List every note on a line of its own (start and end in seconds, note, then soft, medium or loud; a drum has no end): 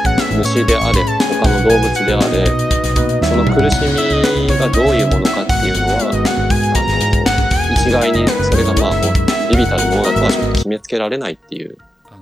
0.00 0.04 A3 medium
0.00 0.75 A3 medium
0.00 0.04 C#4 medium
0.00 0.04 G#4 medium
0.00 1.31 B4 medium
0.04 0.16 A1 loud
0.04 0.75 C#4 medium
0.04 0.75 G#4 medium
0.04 0.75 C#5 medium
0.04 0.21 F#5 loud
0.04 kick medium
0.04 closed hi-hat soft
0.18 0.44 E5 medium
0.18 snare loud
0.31 0.41 A1 medium
0.31 closed hi-hat soft
0.43 0.65 A2 medium
0.43 0.68 C#5 medium
0.43 closed hi-hat medium
0.56 closed hi-hat medium
0.68 0.96 C#6 loud
0.68 kick medium
0.68 closed hi-hat medium
0.81 0.92 A1 medium
0.81 closed hi-hat medium
0.92 1.15 A2 medium
0.92 1.23 A3 medium
0.92 1.23 C#4 medium
0.92 1.24 G#4 medium
0.92 1.24 C#5 medium
0.92 1.09 B5 loud
0.92 kick medium
0.92 closed hi-hat medium
1.07 1.21 A5 loud
1.07 closed hi-hat soft
1.19 1.46 G#5 medium
1.19 snare loud
1.30 1.44 A3 medium
1.30 1.44 C#4 medium
1.30 1.44 G#4 medium
1.30 1.43 B4 medium
1.30 closed hi-hat medium
1.43 1.66 B1 medium
1.43 1.94 A#2 medium
1.43 1.94 D#4 medium
1.43 1.94 F#4 medium
1.43 1.95 B4 medium
1.43 1.69 F#5 medium
1.43 kick loud
1.43 snare soft
1.43 open hi-hat medium
1.58 closed hi-hat soft
1.69 1.91 B1 medium
1.69 1.93 G#5 loud
1.69 closed hi-hat medium
1.83 snare soft
1.83 closed hi-hat soft
1.95 2.07 F#5 medium
1.95 closed hi-hat medium
2.06 2.18 B1 medium
2.06 2.78 A#2 medium
2.06 2.78 D#4 medium
2.06 2.78 F#4 medium
2.06 2.78 B4 medium
2.06 closed hi-hat soft
2.21 3.18 D#5 medium
2.21 snare loud
2.33 2.44 B1 medium
2.33 closed hi-hat medium
2.46 2.67 B2 medium
2.46 kick medium
2.46 closed hi-hat medium
2.59 closed hi-hat medium
2.71 kick medium
2.71 closed hi-hat medium
2.84 2.94 B1 medium
2.84 snare soft
2.84 closed hi-hat medium
2.96 3.18 B2 medium
2.96 3.21 A#3 medium
2.96 3.20 D#4 medium
2.96 3.22 F#4 medium
2.96 3.22 B4 medium
2.96 kick medium
2.96 closed hi-hat medium
3.09 closed hi-hat soft
3.21 3.47 D#2 medium
3.21 3.31 G3 medium
3.21 3.31 D#4 medium
3.21 3.32 E4 medium
3.21 3.32 C#5 medium
3.21 3.50 E5 medium
3.21 snare medium
3.34 3.64 G3 medium
3.34 3.64 D#4 medium
3.34 3.65 E4 medium
3.34 3.65 E5 medium
3.34 high tom medium
3.47 3.68 B1 medium
3.47 3.97 F#5 loud
3.47 mid tom medium
3.59 floor tom medium
3.71 3.94 C#2 loud
3.71 3.82 B3 medium
3.71 3.82 D#4 medium
3.71 3.82 E4 medium
3.71 3.82 C#5 medium
3.71 kick loud
3.71 crash medium
3.84 4.35 B3 medium
3.84 4.35 D#4 medium
3.84 4.36 E4 medium
3.84 4.36 C#5 medium
3.84 snare soft
3.97 4.14 E5 medium
3.97 closed hi-hat medium
4.10 4.21 C#2 medium
4.10 4.23 D#5 medium
4.10 closed hi-hat soft
4.24 4.35 B4 medium
4.24 snare loud
4.35 4.46 C#2 medium
4.35 closed hi-hat soft
4.48 4.70 C#3 medium
4.48 5.28 B3 medium
4.48 5.29 C#4 medium
4.48 5.29 E4 medium
4.48 4.55 C5 medium
4.48 4.72 C#5 medium
4.48 kick medium
4.48 open hi-hat medium
4.55 5.32 C#5 medium
4.62 closed hi-hat medium
4.73 5.21 E5 loud
4.73 kick medium
4.73 closed hi-hat medium
4.86 4.96 C#2 medium
4.86 snare soft
4.86 closed hi-hat soft
4.98 5.20 C#3 medium
4.98 closed hi-hat medium
5.11 kick medium
5.11 closed hi-hat soft
5.25 5.36 E5 medium
5.25 snare loud
5.48 5.71 G#1 medium
5.48 5.89 G#3 medium
5.48 5.89 B3 medium
5.48 5.90 F#4 medium
5.48 5.90 A#4 medium
5.48 6.02 F#5 loud
5.48 kick loud
5.48 snare soft
5.48 open hi-hat medium
5.62 closed hi-hat soft
5.75 5.96 G#1 loud
5.75 closed hi-hat medium
5.87 snare soft
5.87 closed hi-hat soft
5.99 6.10 G#3 medium
5.99 6.10 B3 medium
5.99 6.10 F#4 medium
5.99 6.11 G#4 medium
5.99 6.15 E5 medium
5.99 closed hi-hat medium
6.12 6.23 G#1 medium
6.12 6.93 G#3 medium
6.12 6.93 B3 medium
6.12 6.93 F#4 medium
6.12 6.93 B4 medium
6.12 6.27 D#5 medium
6.12 closed hi-hat soft
6.25 6.52 F#5 loud
6.25 snare loud
6.37 6.48 G#1 medium
6.50 6.72 G#2 medium
6.50 6.75 G#5 loud
6.50 kick medium
6.50 open hi-hat medium
6.63 closed hi-hat medium
6.75 7.22 A#5 loud
6.75 kick medium
6.75 closed hi-hat medium
6.88 6.99 G#1 medium
6.88 snare soft
6.88 closed hi-hat soft
7.01 7.22 G#2 medium
7.01 closed hi-hat medium
7.13 kick medium
7.13 closed hi-hat soft
7.26 7.47 G#1 medium
7.26 7.49 F#5 loud
7.26 snare loud
7.38 kick medium
7.38 closed hi-hat soft
7.51 7.73 E1 medium
7.51 8.03 G#5 loud
7.51 kick medium
7.51 snare soft
7.51 open hi-hat medium
7.64 closed hi-hat soft
7.76 7.98 F#1 medium
7.76 7.86 G#3 medium
7.76 7.87 D#4 medium
7.76 7.87 E4 medium
7.76 7.87 A#4 medium
7.76 kick loud
7.76 closed hi-hat medium
7.89 8.40 G#3 medium
7.89 8.40 D#4 medium
7.89 8.40 E4 medium
7.89 8.40 A#4 medium
7.89 snare soft
7.89 closed hi-hat soft
8.01 8.16 E5 medium
8.01 closed hi-hat medium
8.14 8.25 F#1 medium
8.14 8.29 D#5 medium
8.14 closed hi-hat soft
8.27 8.55 B4 medium
8.27 snare loud
8.39 8.50 F#1 loud
8.39 closed hi-hat soft
8.52 8.73 F#2 medium
8.52 9.33 G#3 medium
8.52 9.33 C#4 medium
8.52 9.33 E4 medium
8.52 8.59 G#4 medium
8.52 8.81 C#5 medium
8.52 kick medium
8.52 open hi-hat medium
8.59 9.36 A#4 medium
8.65 closed hi-hat soft
8.77 9.28 E5 loud
8.77 kick medium
8.77 closed hi-hat medium
8.90 9.01 F#1 medium
8.90 snare soft
9.02 9.24 F#2 medium
9.02 closed hi-hat medium
9.15 kick medium
9.15 closed hi-hat soft
9.28 9.56 E5 loud
9.28 snare loud
9.41 closed hi-hat soft
9.53 9.78 F#1 medium
9.53 10.04 F#5 medium
9.53 kick medium
9.53 open hi-hat medium
9.65 closed hi-hat soft
9.77 10.00 G#1 loud
9.77 9.98 G#3 medium
9.77 9.98 B3 medium
9.77 9.98 F#4 medium
9.77 9.99 A#4 medium
9.77 closed hi-hat medium
9.91 snare soft
9.91 closed hi-hat soft
10.03 10.14 G#3 medium
10.03 10.14 B3 medium
10.03 10.14 F#4 medium
10.03 10.14 A#4 medium
10.03 10.40 E5 medium
10.03 closed hi-hat medium
10.16 10.27 G#1 loud
10.16 10.64 G#3 medium
10.16 10.64 B3 medium
10.16 10.64 F#4 medium
10.16 10.64 B4 medium
10.16 closed hi-hat soft
10.29 snare loud
10.40 10.56 G#1 medium
10.40 10.51 D#5 medium
10.40 closed hi-hat soft
10.55 10.64 G#2 medium
10.55 kick medium
10.55 open hi-hat medium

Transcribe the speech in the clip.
虫であれ、他の動物であれ、うん。その苦しみがどういうものかっていうのは、あの、一概にそれがまあ、こう、ビビたるものだとはちょっと決めつけられないっていう、